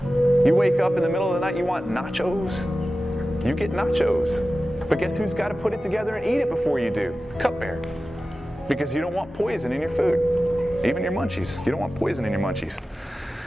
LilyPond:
<<
  \new Staff \with { instrumentName = "Harp" } { \time 6/8 \key b \major \tempo 4. = 49 <b' fis''>4 cis''8 dis''4 dis''8 | fis''4. dis''4. | e''4 fis''8 gis''4 gis''8 | e''4 fis''8 gis''4 gis''8 |
b'4 cis''8 dis''4 cis''8 | }
  \new Staff \with { instrumentName = "Harp" } { \time 6/8 \key b \major <b, fis fis'>16 fis16 b16 dis'16 fis'16 dis'16 b16 dis'16 b16 fis16 b16 fis16 | dis,16 dis16 fis16 b16 dis'16 fis'16 b'16 fis'16 b16 fis16 dis16 fis16 | e,16 b,16 gis16 b16 gis'16 b16 b'16 gis'16 b16 gis16 b,16 gis16 | e,16 e16 gis16 cis'16 gis'16 cis'16 cis''16 gis'16 cis'16 gis16 e16 gis16 |
eis,16 eis16 gis16 cis'16 gis'16 cis'16 fis,16 cis16 ais16 cis'16 fis'16 ais'16 | }
>>